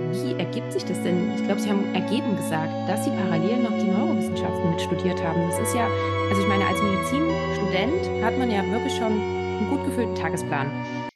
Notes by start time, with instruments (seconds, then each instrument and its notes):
Already playing: cello B2, viola F#4, violin B4 E5
0.26 viola D4
0.81 cello A2, viola C#4, violin F#5
1.97 violin C#5 A5
2.55 violin G5
3.13 viola F#4, violin F#5
4.30 cello F#2, violin A4 C#5
4.92 violin A4
5.55 cello G2, viola E4, violin B4 C#6
6.12 violin B4
6.70 cello E2, viola E4, violin C#5
7.29 viola G4, violin B5
7.88 cello F#2, viola F#4, violin B4 F#5
8.48 violin A4
9.10 cello F#2, violin A#4
9.74 violin C#5 A#5
10.41 cello B2, viola D4, violin D5 A#5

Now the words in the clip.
Wie ergibt sich das denn? Ich glaube, Sie haben ergeben gesagt, dass Sie parallel noch die Neurowissenschaften mitstudiert haben. Das ist ja, also ich meine, als Medizinstudent hat man ja wirklich schon einen gut gefüllten Tagesplan.